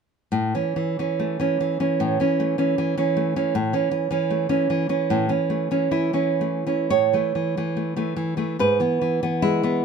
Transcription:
0.32 0.53 A2 medium
0.55 0.75 E3 soft
0.55 0.98 C#4 soft
0.76 0.98 E3 soft
0.99 1.38 E3 soft
0.99 1.39 C#4 soft
1.19 2.38 A3 soft
1.40 1.59 E3 soft
1.40 1.79 C#4 soft
1.60 1.79 E3 soft
1.80 2.19 E3 soft
1.80 2.20 C#4 soft
2.00 2.18 A2 medium
2.20 2.57 E3 soft
2.20 2.57 C#4 medium
2.40 3.15 A3 soft
2.58 2.77 E3 soft
2.58 2.97 C#4 soft
2.78 2.96 E3 medium
2.98 3.35 E3 medium
2.98 3.35 C#4 medium
3.17 3.54 A3 soft
3.36 3.53 E3 soft
3.36 3.53 C#4 medium
3.55 3.73 A2 medium
3.73 3.90 E3 soft
3.73 4.10 C#4 medium
3.91 4.09 E3 soft
4.11 4.48 E3 soft
4.11 4.48 C#4 medium
4.30 5.49 A3 soft
4.49 4.69 E3 soft
4.49 4.88 C#4 medium
4.70 4.88 E3 medium
4.89 5.28 E3 medium
4.89 5.28 C#4 soft
5.10 5.29 A2 medium
5.29 5.70 E3 soft
5.29 5.70 C#4 medium
5.50 6.40 A3 soft
5.71 5.90 E3 soft
5.71 6.13 C#4 soft
5.91 6.12 E3 soft
5.91 6.87 E4 medium
6.13 6.65 E3 soft
6.13 6.66 C#4 soft
6.41 6.91 A3 soft
6.67 6.89 E3 soft
6.67 6.89 C#4 soft
6.90 7.13 A2 soft
6.90 8.54 C#5 medium
7.13 7.34 E3 soft
7.13 7.56 A3 soft
7.35 7.56 E3 soft
7.57 7.95 E3 soft
7.57 7.75 A3 soft
7.77 7.96 A3 soft
7.96 8.15 E3 soft
7.96 8.36 A3 soft
8.16 8.36 E3 soft
8.37 8.56 E3 soft
8.37 8.56 A3 soft
8.59 8.79 G#2 medium
8.59 9.38 B4 medium
8.80 9.00 E3 soft
8.80 9.21 B3 soft
9.01 9.22 E3 soft
9.23 9.62 E3 soft
9.23 9.63 B3 medium
9.42 9.85 G#3 soft
9.42 9.85 E4 medium
9.63 9.83 E3 soft
9.63 9.85 B3 medium

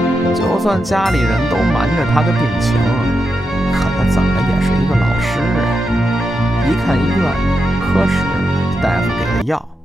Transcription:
0.00 0.53 F3 medium
0.00 0.85 F3 medium
0.00 0.85 A3 medium
0.00 0.81 C4 medium
0.00 0.86 C4 medium
0.00 0.53 F4 medium
0.00 0.54 F4 medium
0.00 0.86 F4 medium
0.00 0.85 C5 medium
0.23 0.30 F2 soft
0.23 0.31 C5 soft
0.40 0.47 F2 medium
0.40 0.55 A5 medium
0.71 0.79 F2 soft
0.71 0.78 F5 soft
0.88 0.95 F2 soft
0.88 0.95 C5 soft
1.05 1.49 A#1 soft
1.05 1.49 A#2 medium
1.05 1.40 F5 medium
1.05 triangle soft
1.20 1.70 D4 soft
1.20 1.68 F4 soft
1.20 1.69 A#5 soft
1.38 1.53 D5 medium
1.54 1.97 A#1 medium
1.54 1.97 A#2 soft
1.54 1.72 C5 medium
1.69 2.19 D4 soft
1.69 2.17 F4 soft
1.69 1.85 D5 medium
1.69 2.18 A#5 soft
1.86 2.05 C5 medium
2.03 2.46 A#1 medium
2.03 2.46 A#2 medium
2.03 2.37 A#4 medium
2.18 2.67 D4 soft
2.18 2.66 F4 soft
2.18 2.66 A#5 soft
2.36 2.80 D5 medium
2.52 2.94 A#1 medium
2.52 2.94 A#2 medium
2.67 3.00 D4 soft
2.67 2.99 F4 soft
2.67 2.99 A#5 soft
2.78 2.85 C5 medium
2.85 3.27 A#4 medium
2.99 3.43 F#1 soft
2.99 3.42 F#2 medium
2.99 3.15 C#4 soft
2.99 3.14 F#4 soft
2.99 3.15 A#5 soft
3.15 3.63 C#4 soft
3.15 3.62 F#4 soft
3.15 3.62 A#5 soft
3.26 3.32 G#4 soft
3.32 3.39 A#4 medium
3.47 3.91 F#1 soft
3.47 3.91 F#2 soft
3.47 3.71 C#5 medium
3.63 4.11 C#4 soft
3.63 4.09 F#4 soft
3.63 4.10 A#5 soft
3.73 3.76 G#4 medium
3.79 3.95 A#4 medium
3.96 4.39 F#1 medium
3.96 4.38 F#2 medium
3.96 4.74 A#4 medium
4.10 4.59 C#4 soft
4.10 4.58 F#4 soft
4.10 4.59 A#5 soft
4.43 4.86 F#1 medium
4.43 4.86 F#2 medium
4.59 4.92 C#4 soft
4.59 4.91 F#4 soft
4.59 4.91 A#5 soft
4.91 5.34 A#1 soft
4.91 5.34 A#2 medium
4.91 5.37 A#2 medium
4.91 5.25 F5 medium
5.07 5.55 D4 soft
5.07 5.54 F4 soft
5.07 5.55 A#5 soft
5.24 5.42 D5 medium
5.39 5.82 A#1 medium
5.39 5.82 A#2 soft
5.39 5.57 C5 medium
5.56 6.03 D4 soft
5.56 6.03 F4 soft
5.56 5.74 D5 medium
5.56 6.02 A#5 soft
5.73 5.89 C5 medium
5.88 6.30 A#1 soft
5.88 6.31 A#2 medium
5.88 6.22 A#4 medium
6.03 6.51 D4 soft
6.03 6.51 F4 soft
6.03 6.51 A#5 soft
6.20 6.64 D5 medium
6.37 6.79 A#1 medium
6.37 6.78 A#2 medium
6.52 6.83 D4 soft
6.52 6.83 F4 soft
6.52 6.83 A#5 soft
6.62 6.71 C5 medium
6.69 7.12 A#4 medium
6.84 7.27 F#1 medium
6.84 7.27 F#2 medium
6.84 7.00 C#4 soft
6.84 7.00 F#4 soft
6.84 6.99 A#5 soft
7.00 7.47 C#4 soft
7.00 7.46 F#4 soft
7.00 7.47 A#5 soft
7.10 7.17 G#4 medium
7.18 7.35 A#4 medium
7.33 7.75 F#1 medium
7.33 7.75 F#2 soft
7.33 7.60 C#5 medium
7.47 7.96 C#4 soft
7.47 7.94 F#4 soft
7.47 7.95 A#5 soft
7.59 7.66 G#4 medium
7.65 7.80 A#4 medium
7.80 8.23 F#1 medium
7.80 8.22 F#2 medium
7.80 8.58 A#4 medium
7.96 8.43 C#4 soft
7.96 8.43 F#4 medium
7.96 8.43 A#5 soft
8.28 8.71 F#1 medium
8.28 8.70 F#2 medium
8.44 8.75 C#4 soft
8.44 8.76 F#4 soft
8.44 8.75 A#5 soft
8.76 9.19 A#1 medium
8.76 9.18 A#2 medium
8.76 9.06 F5 medium
8.92 9.39 D4 soft
8.92 9.39 F4 soft
8.92 9.38 A#5 soft
9.09 9.24 D5 medium
9.24 9.41 A#1 medium
9.24 9.41 A#2 medium
9.24 9.41 C5 medium

